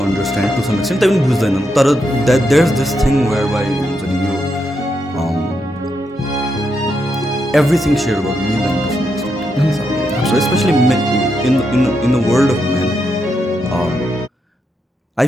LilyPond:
<<
  \new Staff \with { instrumentName = "Violin section" } { \time 3/4 \key des \major \tempo 4 = 89 f''4 ees''8. f''16 ees''4 | f''4. ges''8 aes''8. f''16 | f''4 ges''4 r4 | aes''8. bes''16 aes''4 f''4 |
f''4 ees''8. f''16 ees''4 | aes''8. ges''16 f''8. ees''16 des''4 | ees''4. des''8 ees''4 | }
  \new Staff \with { instrumentName = "Viola section" } { \time 3/4 \key des \major << { aes'2.~ | aes'2. | aes'4 des'8. ees'16 des'4 | f'8 aes'8 f'8 aes'8 f'8 aes'8 |
aes'8 c''8 aes'8 c''8 aes'8 c''8 | f'8 aes'8 f'8 aes'8 f'8 aes'8 | aes'8 ges'8 aes'8 ges'8 ges'8 ees'8 | } \\ { ees'2. | ees'2. | des'4 r2 | des'8 ees'8 des'8 ees'8 des'8 ees'8 |
c'8 ees'8 c'8 ees'8 c'8 ees'8 | des'8 ees'8 des'8 ees'8 des'8 ees'8 | aes8 bes8 aes8 bes8 ces'8 a8 | } >> }
  \new Staff \with { instrumentName = "Felt piano" } { \time 3/4 \key des \major c,8 c8 aes8 aes'8 ees''8 aes'8 | des,8 aes,8 aes8 aes'8 ees''8 aes'8 | ges,8 des8 bes8 aes'8 des''8 aes'8 | des,8 aes,8 aes8 f'8 ees''8 f'8 |
c,8 c8 aes8 ees'8 ees''8 ees'8 | des,8 aes,8 aes8 f'8 ees''8 f'8 | ges,8 des8 aes8 ges'8 ces,8 <ges' ces''>8 | }
  \new Staff \with { instrumentName = "Cello section" } { \clef bass \time 3/4 \key des \major c2. | des2. | ges,2~ ges,8 r8 | des,4 des,4 des,4 |
c,4 c,4 c,4 | des,4 des,4 des,4 | ges,4 ges,4 ces4 | }
>>